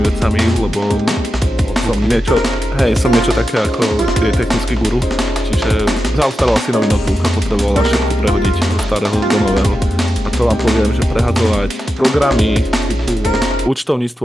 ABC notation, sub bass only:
X:1
M:4/4
L:1/16
Q:1/4=175
K:Fm
V:1 name="Sub bass" clef=bass
F,,,3 F,,3 F,,,2 z6 z B,,, | B,,,3 F,,,3 B,,,2 F,,,8 | B,,,3 F,,,3 B,,,2 z6 B,,, F,,, | B,,,3 F,,,3 B,,,2 F,,,8 |
B,,,3 F,,,3 B,,,2 z2 B,,,2 z4 | F,,,3 F,,3 F,,,2 C,,8 | F,,,3 F,,3 F,,,2 z6 F,,, C,, | F,,,3 F,,3 F,,,2 C,,8 |
F,,,3 F,,3 F,,,2 z6 z B,,, | B,,,3 F,,,3 B,,,2 F,,,8 |]